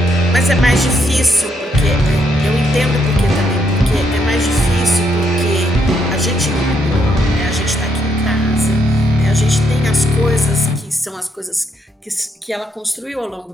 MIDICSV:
0, 0, Header, 1, 4, 480
1, 0, Start_track
1, 0, Key_signature, -1, "minor"
1, 0, Tempo, 646552
1, 1480, Time_signature, 4, 2, 24, 8
1, 9726, End_track
2, 0, Start_track
2, 0, Title_t, "Distorted electric guitar"
2, 0, Program_c, 0, 30
2, 0, Note_on_c, 0, 41, 89
2, 0, Note_on_c, 0, 53, 104
2, 423, Note_off_c, 0, 41, 0
2, 426, Note_off_c, 0, 53, 0
2, 428, Note_on_c, 0, 48, 81
2, 434, Note_on_c, 0, 60, 96
2, 660, Note_off_c, 0, 48, 0
2, 663, Note_off_c, 0, 60, 0
2, 668, Note_on_c, 0, 38, 71
2, 872, Note_off_c, 0, 38, 0
2, 1290, Note_on_c, 0, 38, 75
2, 1297, Note_on_c, 0, 50, 105
2, 1470, Note_off_c, 0, 38, 0
2, 1475, Note_off_c, 0, 50, 0
2, 1479, Note_on_c, 0, 38, 91
2, 1484, Note_on_c, 0, 50, 97
2, 2341, Note_off_c, 0, 38, 0
2, 2343, Note_off_c, 0, 50, 0
2, 2344, Note_on_c, 0, 43, 89
2, 2351, Note_on_c, 0, 55, 92
2, 2820, Note_off_c, 0, 43, 0
2, 2823, Note_off_c, 0, 55, 0
2, 2824, Note_on_c, 0, 48, 92
2, 2831, Note_on_c, 0, 60, 89
2, 2911, Note_off_c, 0, 48, 0
2, 2914, Note_on_c, 0, 38, 81
2, 2915, Note_off_c, 0, 60, 0
2, 2922, Note_on_c, 0, 50, 104
2, 3391, Note_off_c, 0, 38, 0
2, 3394, Note_on_c, 0, 41, 90
2, 3395, Note_off_c, 0, 50, 0
2, 3400, Note_on_c, 0, 53, 93
2, 4260, Note_off_c, 0, 41, 0
2, 4263, Note_off_c, 0, 53, 0
2, 4269, Note_on_c, 0, 48, 84
2, 4275, Note_on_c, 0, 60, 93
2, 4355, Note_off_c, 0, 48, 0
2, 4358, Note_off_c, 0, 60, 0
2, 4359, Note_on_c, 0, 41, 101
2, 4367, Note_on_c, 0, 53, 103
2, 4743, Note_off_c, 0, 41, 0
2, 4746, Note_off_c, 0, 53, 0
2, 4746, Note_on_c, 0, 38, 86
2, 4751, Note_on_c, 0, 50, 95
2, 4834, Note_off_c, 0, 38, 0
2, 4836, Note_off_c, 0, 50, 0
2, 4838, Note_on_c, 0, 48, 86
2, 4847, Note_on_c, 0, 60, 96
2, 4979, Note_off_c, 0, 48, 0
2, 4983, Note_off_c, 0, 60, 0
2, 4983, Note_on_c, 0, 38, 91
2, 4988, Note_on_c, 0, 50, 99
2, 5125, Note_off_c, 0, 38, 0
2, 5128, Note_off_c, 0, 50, 0
2, 5131, Note_on_c, 0, 43, 85
2, 5137, Note_on_c, 0, 55, 92
2, 5307, Note_off_c, 0, 43, 0
2, 5310, Note_on_c, 0, 38, 89
2, 5316, Note_off_c, 0, 55, 0
2, 5326, Note_on_c, 0, 45, 91
2, 5338, Note_on_c, 0, 50, 94
2, 7908, Note_off_c, 0, 38, 0
2, 7924, Note_off_c, 0, 45, 0
2, 7936, Note_off_c, 0, 50, 0
2, 9726, End_track
3, 0, Start_track
3, 0, Title_t, "Picked electric bass"
3, 0, Program_c, 1, 34
3, 0, Note_on_c, 1, 29, 95
3, 403, Note_off_c, 1, 29, 0
3, 434, Note_on_c, 1, 36, 96
3, 656, Note_off_c, 1, 36, 0
3, 667, Note_on_c, 1, 26, 80
3, 891, Note_off_c, 1, 26, 0
3, 1302, Note_on_c, 1, 26, 90
3, 1470, Note_off_c, 1, 26, 0
3, 1486, Note_on_c, 1, 26, 92
3, 2320, Note_off_c, 1, 26, 0
3, 2346, Note_on_c, 1, 31, 87
3, 2797, Note_off_c, 1, 31, 0
3, 2826, Note_on_c, 1, 36, 98
3, 2908, Note_off_c, 1, 36, 0
3, 2913, Note_on_c, 1, 26, 86
3, 3366, Note_off_c, 1, 26, 0
3, 3400, Note_on_c, 1, 29, 89
3, 4238, Note_off_c, 1, 29, 0
3, 4269, Note_on_c, 1, 36, 88
3, 4354, Note_off_c, 1, 36, 0
3, 4362, Note_on_c, 1, 29, 96
3, 4722, Note_off_c, 1, 29, 0
3, 4755, Note_on_c, 1, 26, 97
3, 4838, Note_off_c, 1, 26, 0
3, 4843, Note_on_c, 1, 36, 83
3, 4980, Note_off_c, 1, 36, 0
3, 4992, Note_on_c, 1, 26, 92
3, 5128, Note_off_c, 1, 26, 0
3, 5141, Note_on_c, 1, 31, 85
3, 5311, Note_off_c, 1, 31, 0
3, 5324, Note_on_c, 1, 26, 89
3, 7790, Note_off_c, 1, 26, 0
3, 9726, End_track
4, 0, Start_track
4, 0, Title_t, "Drums"
4, 54, Note_on_c, 9, 49, 81
4, 128, Note_off_c, 9, 49, 0
4, 350, Note_on_c, 9, 49, 59
4, 424, Note_off_c, 9, 49, 0
4, 435, Note_on_c, 9, 36, 106
4, 510, Note_off_c, 9, 36, 0
4, 527, Note_on_c, 9, 49, 78
4, 539, Note_on_c, 9, 38, 112
4, 601, Note_off_c, 9, 49, 0
4, 613, Note_off_c, 9, 38, 0
4, 825, Note_on_c, 9, 49, 62
4, 899, Note_off_c, 9, 49, 0
4, 1008, Note_on_c, 9, 49, 72
4, 1082, Note_off_c, 9, 49, 0
4, 1300, Note_on_c, 9, 36, 106
4, 1305, Note_on_c, 9, 49, 63
4, 1374, Note_off_c, 9, 36, 0
4, 1379, Note_off_c, 9, 49, 0
4, 1483, Note_on_c, 9, 36, 105
4, 1486, Note_on_c, 9, 49, 82
4, 1557, Note_off_c, 9, 36, 0
4, 1560, Note_off_c, 9, 49, 0
4, 1778, Note_on_c, 9, 49, 57
4, 1852, Note_off_c, 9, 49, 0
4, 1963, Note_on_c, 9, 49, 77
4, 2037, Note_off_c, 9, 49, 0
4, 2120, Note_on_c, 9, 38, 34
4, 2194, Note_off_c, 9, 38, 0
4, 2255, Note_on_c, 9, 49, 57
4, 2329, Note_off_c, 9, 49, 0
4, 2347, Note_on_c, 9, 36, 102
4, 2421, Note_off_c, 9, 36, 0
4, 2438, Note_on_c, 9, 49, 74
4, 2450, Note_on_c, 9, 38, 106
4, 2513, Note_off_c, 9, 49, 0
4, 2525, Note_off_c, 9, 38, 0
4, 2738, Note_on_c, 9, 49, 57
4, 2812, Note_off_c, 9, 49, 0
4, 2827, Note_on_c, 9, 36, 103
4, 2901, Note_off_c, 9, 36, 0
4, 2918, Note_on_c, 9, 49, 68
4, 2992, Note_off_c, 9, 49, 0
4, 3212, Note_on_c, 9, 49, 57
4, 3286, Note_off_c, 9, 49, 0
4, 3399, Note_on_c, 9, 36, 107
4, 3399, Note_on_c, 9, 49, 75
4, 3473, Note_off_c, 9, 36, 0
4, 3473, Note_off_c, 9, 49, 0
4, 3697, Note_on_c, 9, 49, 55
4, 3771, Note_off_c, 9, 49, 0
4, 3878, Note_on_c, 9, 49, 72
4, 3952, Note_off_c, 9, 49, 0
4, 4176, Note_on_c, 9, 49, 55
4, 4250, Note_off_c, 9, 49, 0
4, 4269, Note_on_c, 9, 36, 97
4, 4343, Note_off_c, 9, 36, 0
4, 4360, Note_on_c, 9, 49, 75
4, 4372, Note_on_c, 9, 38, 110
4, 4435, Note_off_c, 9, 49, 0
4, 4447, Note_off_c, 9, 38, 0
4, 4659, Note_on_c, 9, 49, 57
4, 4733, Note_off_c, 9, 49, 0
4, 4856, Note_on_c, 9, 38, 56
4, 4930, Note_off_c, 9, 38, 0
4, 5140, Note_on_c, 9, 45, 85
4, 5214, Note_off_c, 9, 45, 0
4, 5229, Note_on_c, 9, 43, 83
4, 5303, Note_off_c, 9, 43, 0
4, 5323, Note_on_c, 9, 57, 89
4, 5324, Note_on_c, 9, 36, 104
4, 5397, Note_off_c, 9, 57, 0
4, 5398, Note_off_c, 9, 36, 0
4, 9726, End_track
0, 0, End_of_file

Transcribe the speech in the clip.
Mas é mais difícil porque é, eu entendo por que também, porque é mais difícil porque a gente não mudou, né? A gente está aqui em casa, né? A gente tem as coisas que são as coisas que, que ela construiu ao longo